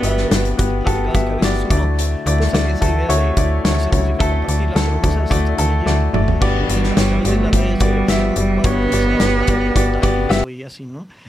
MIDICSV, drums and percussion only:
0, 0, Header, 1, 2, 480
1, 0, Start_track
1, 0, Tempo, 555556
1, 1711, Time_signature, 4, 2, 24, 8
1, 9021, End_track
2, 0, Start_track
2, 0, Title_t, "Drums"
2, 29, Note_on_c, 9, 42, 68
2, 115, Note_off_c, 9, 42, 0
2, 149, Note_on_c, 9, 38, 33
2, 235, Note_off_c, 9, 38, 0
2, 271, Note_on_c, 9, 42, 72
2, 272, Note_on_c, 9, 38, 80
2, 357, Note_off_c, 9, 42, 0
2, 358, Note_off_c, 9, 38, 0
2, 389, Note_on_c, 9, 42, 38
2, 476, Note_off_c, 9, 42, 0
2, 508, Note_on_c, 9, 42, 69
2, 512, Note_on_c, 9, 36, 81
2, 594, Note_off_c, 9, 42, 0
2, 598, Note_off_c, 9, 36, 0
2, 750, Note_on_c, 9, 36, 76
2, 754, Note_on_c, 9, 42, 70
2, 836, Note_off_c, 9, 36, 0
2, 840, Note_off_c, 9, 42, 0
2, 989, Note_on_c, 9, 42, 61
2, 990, Note_on_c, 9, 36, 78
2, 1075, Note_off_c, 9, 42, 0
2, 1077, Note_off_c, 9, 36, 0
2, 1230, Note_on_c, 9, 38, 100
2, 1230, Note_on_c, 9, 42, 67
2, 1316, Note_off_c, 9, 38, 0
2, 1317, Note_off_c, 9, 42, 0
2, 1473, Note_on_c, 9, 36, 85
2, 1474, Note_on_c, 9, 42, 68
2, 1559, Note_off_c, 9, 36, 0
2, 1561, Note_off_c, 9, 42, 0
2, 1716, Note_on_c, 9, 42, 78
2, 1803, Note_off_c, 9, 42, 0
2, 1957, Note_on_c, 9, 42, 62
2, 2044, Note_off_c, 9, 42, 0
2, 2078, Note_on_c, 9, 38, 33
2, 2165, Note_off_c, 9, 38, 0
2, 2198, Note_on_c, 9, 42, 67
2, 2200, Note_on_c, 9, 38, 91
2, 2285, Note_off_c, 9, 42, 0
2, 2286, Note_off_c, 9, 38, 0
2, 2435, Note_on_c, 9, 42, 68
2, 2436, Note_on_c, 9, 36, 72
2, 2521, Note_off_c, 9, 42, 0
2, 2523, Note_off_c, 9, 36, 0
2, 2677, Note_on_c, 9, 42, 76
2, 2763, Note_off_c, 9, 42, 0
2, 2910, Note_on_c, 9, 42, 65
2, 2912, Note_on_c, 9, 36, 82
2, 2997, Note_off_c, 9, 42, 0
2, 2998, Note_off_c, 9, 36, 0
2, 3153, Note_on_c, 9, 38, 105
2, 3153, Note_on_c, 9, 42, 73
2, 3239, Note_off_c, 9, 38, 0
2, 3240, Note_off_c, 9, 42, 0
2, 3391, Note_on_c, 9, 36, 75
2, 3394, Note_on_c, 9, 42, 74
2, 3478, Note_off_c, 9, 36, 0
2, 3481, Note_off_c, 9, 42, 0
2, 3632, Note_on_c, 9, 36, 106
2, 3632, Note_on_c, 9, 42, 67
2, 3718, Note_off_c, 9, 36, 0
2, 3719, Note_off_c, 9, 42, 0
2, 3875, Note_on_c, 9, 42, 66
2, 3962, Note_off_c, 9, 42, 0
2, 4113, Note_on_c, 9, 42, 60
2, 4114, Note_on_c, 9, 38, 87
2, 4199, Note_off_c, 9, 42, 0
2, 4201, Note_off_c, 9, 38, 0
2, 4351, Note_on_c, 9, 42, 69
2, 4352, Note_on_c, 9, 36, 84
2, 4438, Note_off_c, 9, 36, 0
2, 4438, Note_off_c, 9, 42, 0
2, 4588, Note_on_c, 9, 36, 72
2, 4593, Note_on_c, 9, 42, 70
2, 4674, Note_off_c, 9, 36, 0
2, 4680, Note_off_c, 9, 42, 0
2, 4825, Note_on_c, 9, 42, 64
2, 4911, Note_off_c, 9, 42, 0
2, 5066, Note_on_c, 9, 38, 42
2, 5152, Note_off_c, 9, 38, 0
2, 5307, Note_on_c, 9, 45, 70
2, 5393, Note_off_c, 9, 45, 0
2, 5426, Note_on_c, 9, 43, 69
2, 5512, Note_off_c, 9, 43, 0
2, 5544, Note_on_c, 9, 36, 97
2, 5544, Note_on_c, 9, 49, 70
2, 5630, Note_off_c, 9, 36, 0
2, 5630, Note_off_c, 9, 49, 0
2, 5784, Note_on_c, 9, 42, 63
2, 5871, Note_off_c, 9, 42, 0
2, 5905, Note_on_c, 9, 38, 32
2, 5991, Note_off_c, 9, 38, 0
2, 6021, Note_on_c, 9, 42, 65
2, 6022, Note_on_c, 9, 38, 89
2, 6107, Note_off_c, 9, 42, 0
2, 6108, Note_off_c, 9, 38, 0
2, 6264, Note_on_c, 9, 42, 70
2, 6350, Note_off_c, 9, 42, 0
2, 6505, Note_on_c, 9, 36, 70
2, 6506, Note_on_c, 9, 42, 72
2, 6591, Note_off_c, 9, 36, 0
2, 6592, Note_off_c, 9, 42, 0
2, 6741, Note_on_c, 9, 42, 60
2, 6745, Note_on_c, 9, 36, 74
2, 6827, Note_off_c, 9, 42, 0
2, 6831, Note_off_c, 9, 36, 0
2, 6984, Note_on_c, 9, 38, 93
2, 6985, Note_on_c, 9, 42, 79
2, 7071, Note_off_c, 9, 38, 0
2, 7071, Note_off_c, 9, 42, 0
2, 7222, Note_on_c, 9, 42, 64
2, 7309, Note_off_c, 9, 42, 0
2, 7464, Note_on_c, 9, 42, 76
2, 7467, Note_on_c, 9, 36, 99
2, 7550, Note_off_c, 9, 42, 0
2, 7553, Note_off_c, 9, 36, 0
2, 7706, Note_on_c, 9, 42, 73
2, 7792, Note_off_c, 9, 42, 0
2, 7947, Note_on_c, 9, 42, 66
2, 7949, Note_on_c, 9, 38, 84
2, 8034, Note_off_c, 9, 42, 0
2, 8035, Note_off_c, 9, 38, 0
2, 8185, Note_on_c, 9, 42, 78
2, 8191, Note_on_c, 9, 36, 88
2, 8271, Note_off_c, 9, 42, 0
2, 8278, Note_off_c, 9, 36, 0
2, 8430, Note_on_c, 9, 36, 74
2, 8433, Note_on_c, 9, 42, 82
2, 8516, Note_off_c, 9, 36, 0
2, 8519, Note_off_c, 9, 42, 0
2, 8667, Note_on_c, 9, 42, 74
2, 8670, Note_on_c, 9, 36, 76
2, 8753, Note_off_c, 9, 42, 0
2, 8756, Note_off_c, 9, 36, 0
2, 8911, Note_on_c, 9, 38, 91
2, 8911, Note_on_c, 9, 42, 67
2, 8997, Note_off_c, 9, 38, 0
2, 8998, Note_off_c, 9, 42, 0
2, 9021, End_track
0, 0, End_of_file